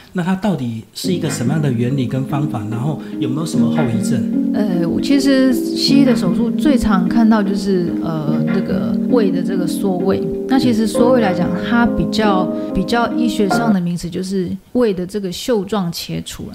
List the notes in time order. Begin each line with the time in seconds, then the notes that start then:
1.04 G#1
1.46 G#3
1.89 C4
2.30 D#4
2.72 G#4
3.13 D#4
3.53 D#2
3.93 G3
4.33 C#4
4.73 E4
5.11 G4
5.50 E4
5.87 D#2
6.26 G#3
6.66 C4
7.06 D#4
7.46 G#4
7.87 D#4
8.27 D#2
8.69 G3
9.09 C#4
9.53 D#4
10.00 G4
10.50 D#4
10.94 G#1 D#4 C5
11.40 G#3
11.85 C4
12.24 D#4 G#4 D#5
12.69 C4
13.11 D#4
13.50 D#2 G#4 F5